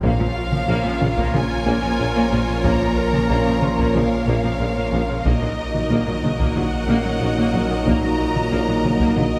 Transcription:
0.03 tuba A#1, double bass section A#1, detuned saw bass A#1, trombone section A#2 F3, cello section A#2, analog synth pad F3 A#3 C#4 A#4, synth arpeggio sound A#3, viola section A#3 F4, french horn section A#3 C#4, violin section A#4 C#5 F5, taiko
0.19 cello section A#2, viola section F3, synth arpeggio sound F4
0.36 grand piano F4 F5
0.52 cello section A#2, viola section F3, synth arpeggio sound C#4, taiko mid
0.68 double bass section A#1, tuba A#1, cello section A#2, synth arpeggio sound A#3, viola section A#3
0.85 cello section A#2, viola section F3, synth arpeggio sound C#4
1.01 tuba A#1, double bass section A#1, cello section A#2, viola section C#3, synth arpeggio sound C#4, taiko mid
1.18 cello section A#2, synth arpeggio sound A#3, viola section A#3, taiko
1.34 tuba A#1, double bass section A#1, cello section A#2, viola section F3, synth arpeggio sound A#4, grand piano F5, violin section G#5, taiko mid
1.66 tuba A#1, double bass section A#1, cello section A#2, synth arpeggio sound A#3, viola section A#3
1.82 cello section A#2, viola section F3, synth arpeggio sound C#4
1.99 tuba A#1, double bass section A#1, cello section A#2, viola section C#3, synth arpeggio sound F4
2.15 cello section A#2, synth arpeggio sound A#3, viola section A#3
2.32 tuba A#1, double bass section A#1, cello section A#2, viola section F3, synth arpeggio sound C#4
2.47 cello section A#2, viola section C#3, synth arpeggio sound F4
2.64 tuba A#1, double bass section A#1, cello section A#2, synth arpeggio sound A#3, viola section A#3, violin section A#5, taiko
2.80 cello section A#2, viola section F3, synth arpeggio sound F4
2.97 grand piano A#4
3.13 cello section A#2, viola section F3, synth arpeggio sound C#4, taiko mid
3.29 tuba A#1, double bass section A#1, cello section A#2, synth arpeggio sound A#3, viola section A#3
3.46 cello section A#2, viola section F3, synth arpeggio sound C#4
3.62 double bass section A#1, tuba A#1, cello section A#2, viola section C#3, synth arpeggio sound C#4, grand piano C6, taiko mid
3.78 cello section A#2, synth arpeggio sound A#3, viola section A#3, taiko
3.94 double bass section A#1, tuba A#1, cello section A#2, viola section F3, synth arpeggio sound A#4, violin section F5, taiko mid
4.27 double bass section A#1, tuba A#1, cello section A#2, synth arpeggio sound A#3, viola section A#3
4.43 cello section A#2, viola section F3, synth arpeggio sound C#4
4.60 double bass section A#1, tuba A#1, cello section A#2, viola section C#3, synth arpeggio sound F4
4.76 cello section A#2, synth arpeggio sound A#3, viola section A#3
4.92 double bass section A#1, tuba A#1, cello section A#2, viola section F3, synth arpeggio sound C#4
5.09 cello section A#2, viola section C#3, synth arpeggio sound F4
5.25 double bass section A#1, tuba A#1, detuned saw bass A#1, trombone section A#2 F#3, cello section A#2, synth arpeggio sound D#3, analog synth pad F#3 A#3 D#4 A#4, viola section A#3 F#4, french horn section A#3 D#4, violin section A#4 D#5, taiko
5.42 cello section A#2, viola section F#3, synth arpeggio sound A#3
5.74 cello section A#2, viola section F#3, synth arpeggio sound F#3, taiko mid
5.90 double bass section A#1, tuba A#1, cello section A#2, synth arpeggio sound D#3, viola section A#3
6.07 cello section A#2, viola section F#3, synth arpeggio sound F#3
6.23 tuba A#1, double bass section A#1, cello section A#2, viola section D#3, synth arpeggio sound F#3, taiko mid
6.39 cello section A#2, synth arpeggio sound D#3, viola section A#3, taiko
6.56 double bass section A#1, tuba A#1, cello section A#2, viola section F#3, synth arpeggio sound D#4, violin section F#5, taiko mid
6.88 tuba A#1, double bass section A#1, cello section A#2, synth arpeggio sound D#3, viola section A#3, grand piano C#4 C#5
7.05 cello section A#2, viola section F#3, synth arpeggio sound F#3
7.21 tuba A#1, double bass section A#1, cello section A#2, viola section D#3, synth arpeggio sound A#3
7.37 cello section A#2, synth arpeggio sound D#3, viola section A#3
7.53 tuba A#1, double bass section A#1, cello section A#2, synth arpeggio sound F#3, viola section F#3
7.69 cello section A#2, viola section D#3, synth arpeggio sound A#3
7.86 double bass section A#1, tuba A#1, cello section A#2, synth arpeggio sound D#3, viola section A#3, violin section A#5, taiko
8.02 cello section A#2, viola section F#3, synth arpeggio sound A#3
8.18 grand piano D#4 D#5
8.35 cello section A#2, viola section F#3, synth arpeggio sound F#3, taiko mid
8.51 double bass section A#1, tuba A#1, cello section A#2, synth arpeggio sound D#3, viola section A#3
8.68 cello section A#2, viola section F#3, synth arpeggio sound F#3
8.83 double bass section A#1, tuba A#1, cello section A#2, viola section D#3, synth arpeggio sound F#3, taiko mid
9.00 cello section A#2, synth arpeggio sound D#3, viola section A#3, taiko
9.16 double bass section A#1, tuba A#1, cello section A#2, viola section F#3, synth arpeggio sound D#4, violin section D#5, taiko mid

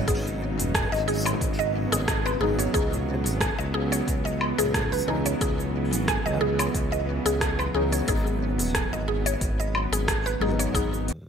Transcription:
Already playing: synth drone C#3 F#3 B3 D#4, synth stab F#3 G#3 B3 D#4
0.06 analog synth bass G#1, synth stab F#3 G#3 B3, synth pluck G#4, kick, open hi-hat, cabasa
0.10 synth stab D#4
0.27 cabasa
0.58 analog synth bass D#1, open hi-hat, cabasa
0.74 synth pluck G#5, kick, cross-stick, open hi-hat, cabasa
0.92 analog synth bass G#1, synth pluck D#5, cabasa
1.08 synth pluck G#4, open hi-hat
1.25 synth pluck C#5, open hi-hat, cabasa, low woodblock
1.41 analog synth bass G#1, kick, open hi-hat, cabasa
1.59 synth pluck D#5, cabasa
1.92 analog synth bass G#1, synth pluck G#4, open hi-hat, cabasa
2.08 kick, cross-stick, open hi-hat, cabasa
2.26 synth pluck B4, cabasa, low woodblock
2.40 analog synth bass G#1, synth stab F#3 G#3 B3 D#4, synth pluck G#4
2.59 synth pluck C#5, open hi-hat, cabasa
2.73 analog synth bass C#2, synth stab E3 G#3 C#4, synth pluck G#4, kick, open hi-hat, cabasa
2.77 synth stab D#4
2.93 cabasa
3.00 synth drone E3
3.25 analog synth bass G#1, open hi-hat, cabasa
3.41 synth pluck G#5, kick, cross-stick, open hi-hat, cabasa
3.58 analog synth bass C#2, synth pluck D#5, cabasa
3.74 synth pluck G#4
3.92 synth pluck C#5, open hi-hat, cabasa
4.08 analog synth bass C#2, kick, open hi-hat, cabasa
4.25 synth pluck D#5, cabasa
4.41 low woodblock
4.58 analog synth bass C#2, synth pluck G#4, open hi-hat, cabasa
4.74 kick, cross-stick, open hi-hat, cabasa
4.92 synth pluck B4, cabasa
5.07 analog synth bass C#2, synth stab E3 G#3 C#4 D#4, synth pluck G#4
5.26 synth pluck C#5, open hi-hat, cabasa
5.40 analog synth bass C#2, synth stab E3 G#3 C#4 D#4, synth pluck G#4, kick, open hi-hat, cabasa
5.60 cabasa
5.92 analog synth bass G#1, open hi-hat, cabasa
6.08 synth pluck G#5, kick, cross-stick, open hi-hat, cabasa
6.26 analog synth bass C#2, synth pluck D#5, cabasa
6.41 synth pluck G#4
6.59 synth pluck C#5, open hi-hat, cabasa, low woodblock
6.74 analog synth bass C#2, kick, open hi-hat, cabasa
6.92 synth pluck D#5, cabasa
7.26 analog synth bass C#2, synth pluck G#4, open hi-hat, cabasa
7.41 kick, cross-stick, open hi-hat, cabasa
7.59 synth pluck B4, cabasa, low woodblock
7.74 analog synth bass C#2, synth stab E3 G#3 C#4 D#4, synth pluck G#4
7.92 synth pluck C#5, open hi-hat, cabasa
8.07 analog synth bass G#1, synth drone C#3, synth stab F#3 G#3 B3, synth pluck G#4, kick, open hi-hat, cabasa
8.11 synth stab D#4
8.27 cabasa
8.59 analog synth bass D#1, open hi-hat, cabasa
8.75 synth pluck G#5, kick, cross-stick, open hi-hat, cabasa
8.92 analog synth bass G#1, synth pluck D#5, cabasa
8.97 synth drone D#4
9.08 synth pluck G#4
9.26 synth pluck C#5, open hi-hat, cabasa
9.41 analog synth bass G#1, kick, open hi-hat, cabasa
9.60 synth pluck D#5, cabasa
9.75 low woodblock
9.92 analog synth bass G#1, synth pluck G#4, open hi-hat, cabasa
10.08 kick, cross-stick, open hi-hat, cabasa
10.26 synth pluck B4, cabasa
10.40 analog synth bass G#1, synth stab F#3 G#3 B3 D#4, synth pluck G#4
10.59 synth pluck C#5, open hi-hat, cabasa
10.73 analog synth bass G#1, synth stab F#3 G#3 B3 D#4, synth pluck G#4, kick, open hi-hat, cabasa
10.94 cabasa
11.08 open hi-hat

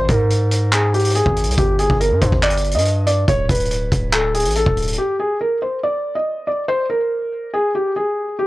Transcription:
0.09 808-style bass G#2, felt piano A#4, kick, closed hi-hat
0.30 closed hi-hat
0.51 closed hi-hat
0.72 felt piano G#4, clap, closed hi-hat
0.94 felt piano G4, closed hi-hat
0.99 closed hi-hat
1.05 closed hi-hat
1.10 closed hi-hat
1.15 felt piano G#4, closed hi-hat
1.26 808-style bass G#1, kick
1.36 closed hi-hat, open hi-hat
1.44 808-style bass C2, closed hi-hat
1.51 closed hi-hat
1.58 808-style bass G1, felt piano G4, kick, closed hi-hat
1.79 felt piano G#4, closed hi-hat
1.90 808-style bass G1, kick
2.00 felt piano A#4, closed hi-hat
2.11 808-style bass G2
2.21 808-style bass G2, felt piano C5, kick, closed hi-hat
2.32 808-style bass G1, kick
2.43 felt piano D5, clap, closed hi-hat
2.50 closed hi-hat
2.57 closed hi-hat
2.64 closed hi-hat
2.71 808-style bass G2, felt piano D#5, closed hi-hat
2.78 closed hi-hat
2.85 closed hi-hat
3.07 felt piano D5, closed hi-hat
3.28 808-style bass D1, felt piano C#5, kick, closed hi-hat
3.49 808-style bass D1, felt piano B4, kick, closed hi-hat
3.55 closed hi-hat
3.60 closed hi-hat
3.65 closed hi-hat
3.71 closed hi-hat
3.92 808-style bass D1, kick, closed hi-hat
4.13 felt piano A4, clap, closed hi-hat
4.34 felt piano G#4, closed hi-hat
4.40 closed hi-hat
4.45 808-style bass A1, closed hi-hat
4.50 closed hi-hat
4.55 felt piano A4, closed hi-hat
4.66 808-style bass D1, kick
4.77 closed hi-hat, open hi-hat
4.82 closed hi-hat
4.88 closed hi-hat
4.93 closed hi-hat
4.98 felt piano G4
5.20 felt piano G#4
5.41 felt piano A#4
5.62 felt piano C5
5.83 felt piano D5
6.15 felt piano D#5
6.47 felt piano D5
6.68 felt piano C5
6.90 felt piano A#4
7.54 felt piano G#4
7.75 felt piano G4
7.96 felt piano G#4
8.39 felt piano G4

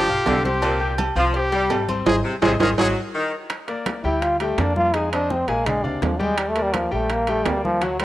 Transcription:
Already playing: trumpet G4
0.08 upright bass B1, grand piano F4 F5 F6, high conga
0.26 upright bass C2, saxophone section D3, cowbell, high conga, low timbale, low agogo
0.44 grand piano C4 C5 C6, trumpet G4, cowbell, high conga
0.62 saxophone section A#2, cowbell, high conga, low agogo
0.80 grand piano G4 G5 G6, high conga
0.98 cowbell, high conga, low timbale, low agogo
1.16 upright bass C2, saxophone section F3, grand piano C4 C5 C6, trumpet F4, high conga, low agogo
1.34 trumpet G4, cowbell, high conga
1.52 grand piano G3 G4 G5, saxophone section G3, cowbell, high conga
1.70 upright bass G#1, cowbell, high conga, low timbale, low agogo
1.88 grand piano C4 C5 C6, high conga, low agogo
2.06 upright bass G#1, grand piano G#4 C5 D#5, trumpet G#4, cowbell, high conga, high timbale
2.24 saxophone section C3
2.42 upright bass G#1, saxophone section C3, grand piano G#4 C5 D#5, trumpet G#4, cowbell, high conga, high timbale
2.60 upright bass G#1, saxophone section D#3, grand piano G#4 C5 D#5, trumpet G#4, cowbell, high conga, high timbale
2.78 upright bass G#1, saxophone section F#3, grand piano G#4 C5 D#5, trumpet G#4, cowbell, high conga, high timbale
3.15 saxophone section D#3
3.50 high bongo, high conga, high timbale
3.68 grand piano A#3 A#4 D5, high conga, high timbale
3.86 high bongo, high conga, high timbale, low timbale
4.04 upright bass D2, grand piano G3 G4 G5, trombone E4, high conga
4.22 trombone F4, high bongo, high conga, high timbale
4.40 grand piano G3 G4 G5, trombone A3, high conga, high timbale
4.58 upright bass F2, grand piano A#3 A#4 D5, trombone D4, high bongo, low bongo, high conga, high timbale, low timbale
4.76 trombone F4, high conga
4.94 grand piano G#3 G#4 G#5, trombone D#4, high bongo, high timbale
5.12 grand piano C4 C5 D#5, trombone D4, high bongo, high conga, high timbale
5.30 trombone C4, high bongo, high conga, low timbale
5.47 upright bass A#1, grand piano G#3 G#4 G#5, trombone A#3, high conga, high timbale
5.66 trombone G#3, grand piano D4 D5 F5, high bongo, high conga, low conga, high timbale
5.84 upright bass D2, trombone C3, grand piano D4 D5 F5, high bongo, high conga, low conga
6.02 upright bass D#2, trombone F3, high bongo, low bongo, high conga, high timbale, low timbale
6.20 grand piano G3 G4 G5, trombone G#3, high bongo, high conga
6.38 trombone G3, high bongo, high timbale
6.49 trombone A3
6.56 grand piano A#3 A#4 D5, high conga, high timbale
6.62 trombone G3
6.74 trombone F3, high bongo, high conga, high timbale, low timbale
6.91 upright bass A#1, grand piano G3 G4 G5, trombone A3, high conga
7.10 trombone A#3, high bongo, high conga, high timbale
7.27 grand piano G3 G4 G5, trombone A3, high conga, high timbale
7.45 upright bass D2, trombone G3, grand piano A#3 A#4 D5, high bongo, low bongo, high timbale, low timbale
7.65 trombone F3, high conga
7.81 grand piano F#3 F#4 F#5, trombone F#3, high bongo, high timbale
7.99 trombone G3, grand piano A3 A4 C5, high bongo, high conga, high timbale

